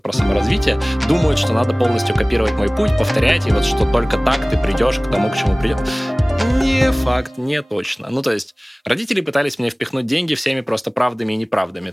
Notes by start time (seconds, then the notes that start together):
0.13 C3 G3
0.19 C2 D3 G3 C4 D4 F4 G4 F5 G5, kick, closed hi-hat
0.24 G4
0.40 D2 G4 G5
0.50 C2, kick, closed hi-hat
0.81 C4 C5, closed hi-hat
1.02 F5, clap, closed hi-hat
1.12 D#4 D#5
1.22 G2, kick
1.33 D4 D5, closed hi-hat
1.40 C5, closed hi-hat
1.44 C4, closed hi-hat
1.64 closed hi-hat
1.84 F4 F5 G5, closed hi-hat
2.05 G4 G5, closed hi-hat
2.15 C2, kick
2.47 C4 C5, clap, closed hi-hat
2.57 B1
2.67 closed hi-hat
2.72 C2
2.77 D#4 D#5
2.88 G2 D#5, kick, closed hi-hat
2.98 D4 D5, closed hi-hat
3.09 C3 C4 C5, clap, closed hi-hat
3.19 G2, kick
3.29 cross-stick, closed hi-hat
3.45 C3 G3
3.50 G1 D4 F4 F5 G5, kick, closed hi-hat
3.55 G4
3.70 B1 G4 G5
3.81 G1, kick, closed hi-hat
4.12 C4 C5, closed hi-hat
4.33 F5, clap, closed hi-hat
4.43 D#4 D#5
4.53 G1, kick
4.64 D4 D5, closed hi-hat
4.71 C5, closed hi-hat
4.75 C4, closed hi-hat
4.95 closed hi-hat
5.10 C3 F3
5.15 C3 F3 G#3 F4 F5 G5, closed hi-hat
5.21 F4
5.36 G4 G5, closed hi-hat
5.47 F1, kick
5.67 C2
5.77 F1 C4 C5, closed hi-hat
5.88 cross-stick
5.98 closed hi-hat
6.09 D#4 D#5
6.19 F2 F5, kick, closed hi-hat
6.29 D4 D5, closed hi-hat
6.40 C4 C5, clap, closed hi-hat
6.50 F1, kick
6.60 cross-stick, closed hi-hat
6.71 G#2
6.81 C2 C3 D#3 G3 C4 D#4 D#5, kick, crash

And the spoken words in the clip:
про саморазвитие, думают, что надо полностью копировать мой путь, повторять, и вот что только так ты придешь к тому, к чему придешь. Не факт, не точно. Ну, то есть, родители пытались мне впихнуть деньги всеми просто правдами и неправдами.